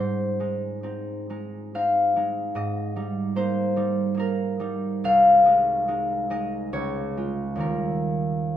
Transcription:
Already playing: G#2 D#4 C5
0.40 G#3 D#4
0.83 C4 D#4
1.30 G#3 D#4
1.74 C4 D#4 F5
2.16 G#3 D#4
2.55 G#2 D#5
2.96 G3 D#4
3.36 A#3 D#4 C5
3.76 G3 D#4
4.15 A#3 D#4
4.19 A#4
4.60 G3 D#4
5.04 C2 F5
5.45 G#3 D#4
5.88 G#3 D#4
6.30 G#3 D#4 D#5
6.73 C#2 C#5
7.17 G#3 F4
7.56 D#2 D#3 G3 D#4
7.60 A#4

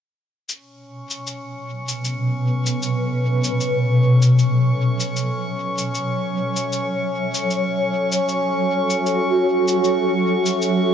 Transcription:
0.48 B2 C#4 C#6, shaker
0.74 A4
0.78 F#3
0.83 C#5
1.03 B4
1.10 shaker
1.27 shaker
1.70 E5
1.88 shaker
2.04 shaker
2.66 shaker
2.82 shaker
3.44 shaker
3.60 shaker
4.22 shaker
4.38 shaker
5.00 shaker
5.16 shaker
5.78 shaker
5.94 shaker
6.56 shaker
6.72 shaker
7.10 F#4
7.34 shaker
7.50 shaker
8.12 shaker
8.28 shaker
8.90 shaker
9.06 shaker
9.68 shaker
9.84 shaker
10.46 shaker
10.62 shaker

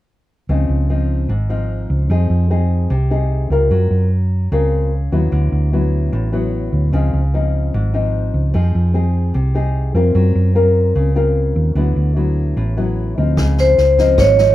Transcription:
0.49 C#2 C#3 F3 C4 D#4
0.69 C#2
0.90 F3 C4 D#4
1.29 G#1 G#2
1.49 F3 C4 D#4
1.90 C#2
2.10 F2 F3 C4 D#4 G#4
2.30 F2
2.50 C4 D#4 G#4
2.90 C2 C3
3.10 C4 D#4 G#4
3.50 C#2 C4 F4 A#4
3.71 F#2 F#3
3.91 F#2
4.52 C#2 C#3 C4 F4 A#4
5.12 D#2 F#3 B3 E4
5.32 D2 D3
5.52 D2
5.73 F#3 B3 E4
6.12 A1 A2
6.32 F#3 B3 E4
6.73 D2
6.92 C#2 C#3 F3 C4 D#4
7.13 C#2
7.34 F3 C4 D#4
7.74 G#1 G#2
7.94 F3 C4 D#4
8.34 C#2
8.54 F2 F3 C4 D#4 G#4
8.75 F2
8.94 C4 D#4 G#4
9.34 C2 C3
9.54 C4 D#4 G#4
9.94 F2 C4 F4 A#4
10.15 F#2 F#3
10.35 F#2
10.55 C4 F4 A#4
10.95 C#2 C#3
11.15 C4 F4 A#4
11.56 D#2
11.75 D2 D3 F#3 B3 E4
11.96 D2
12.16 F#3 B3 E4
12.57 A1 A2
12.77 F#3 B3 E4
13.17 D2 F3 C4 D#4
13.37 C#2 C#3, kick, cross-stick, snare
13.58 C5, snare
13.78 C#2, snare
13.98 F3 C4 D#4, kick, snare
14.18 G#1 G#2 C#5, kick, cross-stick, snare
14.38 F3 D#4, snare

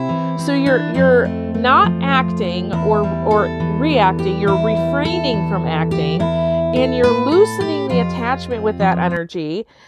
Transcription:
Already playing: C4 E4
0.09 E3
0.38 C4
0.66 D4
0.94 F2 C4
1.25 A3
1.54 A3
1.84 F3
2.14 F4
2.44 C4
2.73 E2 E4
3.03 G3
3.31 A4
3.60 E3
3.90 B3
4.19 G4
4.47 E2 E4
4.77 G3
5.05 A4
5.33 E3
5.91 G4
6.19 E2 E4
6.76 A4
7.03 A2 B4
7.32 A4
7.61 G4
7.90 F2 F4
8.51 C4
8.80 F3
9.11 F4

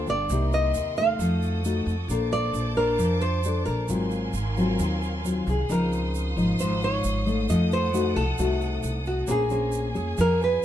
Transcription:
Already playing: D3 A#3 F4 A4 F5 G5 A5
0.07 G1 D5, shaker
0.29 C2 C3 A#3 D#4 G4 A#4 D#5 C6, shaker
0.52 D#5, shaker
0.74 D#2, shaker
0.97 A3 D#4 F5, shaker
1.19 F2 F3 F#4 A4 D#6, shaker
1.42 shaker
1.64 A3 D#4 F#4, shaker
1.86 F2, shaker
2.08 A#1 A#3 D4 A4 C5 A5 D6, shaker
2.32 D5, shaker
2.53 A#1, shaker
2.76 D4 A#4 C5, shaker
2.99 F2 F3, shaker
3.21 C5, shaker
3.43 D4 A4 C5, shaker
3.65 A#1 A#4, shaker
3.88 G#1 G#2 F#3 C4 F4 A#4 F5 G#5 C6, shaker
4.11 shaker
4.33 G#1, shaker
4.57 F#3 C4 F4, shaker
4.79 D#2 D#3, shaker
5.02 shaker
5.25 F#3 C4 F4, shaker
5.47 C2 G#4, shaker
5.69 C#2 C#3 F3 C4 D#4 A#4 F5 C6 D#6, shaker
5.92 shaker
6.15 shaker
6.36 G#1 F3 D#4, shaker
6.59 G#1 G#2 C5, shaker
6.82 C#5, shaker
7.04 G#1, shaker
7.26 A3 D#4, shaker
7.49 F2 F3 A4 D#5 F#5, shaker
7.72 C5, shaker
7.94 A3 D#4 F#4, shaker
8.16 C2 A4, shaker
8.38 C2 C3 A3 D#4 F#4, shaker
8.61 shaker
8.83 C2, shaker
9.06 F#4, shaker
9.27 A#1 A#3 C#4 G#4 C5 G#5, shaker
9.50 C#4 G#4 C5, shaker
9.72 shaker
9.95 F2 C#4 G#4, shaker
10.18 F2 F3 A#4, shaker
10.42 B4, shaker

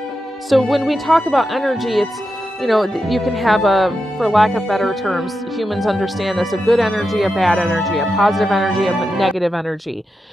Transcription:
Already playing: B4
0.09 D4 G4
0.50 A2 A4 F#5
0.93 D4 F#4 B5
1.34 D4 A5
1.67 G5
1.76 B2 B5
2.18 G4 E6
2.59 G4 D5
2.91 F#5
3.01 E2 G4 B4 E5
3.44 C2 E4 C5 A5
3.78 G5
3.89 D2 C4 A4 F#5
4.22 F#5
4.34 G2 B4 F#5
4.80 B3 G5
5.04 C4
5.25 B3
5.48 D4
5.70 G2 B3 G5
5.92 G2 B3
6.13 G2 B3 D5 B5
6.35 G2 B3
6.57 G2 B3 B4 E6
6.78 G2 B3 D6
6.99 G2 D4 E5 C6
7.22 G2 D4
7.43 G2 D4 B5
7.64 G2 D4
7.76 A5
7.85 G2 D4 A5
8.06 G2 D4
8.26 G2 D4 D5 G5
8.69 B2 D4 B5
8.92 A5
9.11 C3 E4 C5 G5

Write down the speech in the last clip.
So when we talk about energy, it's, you know, you can have a, for lack of better terms, humans understand this, a good energy, a bad energy, a positive energy, a negative energy.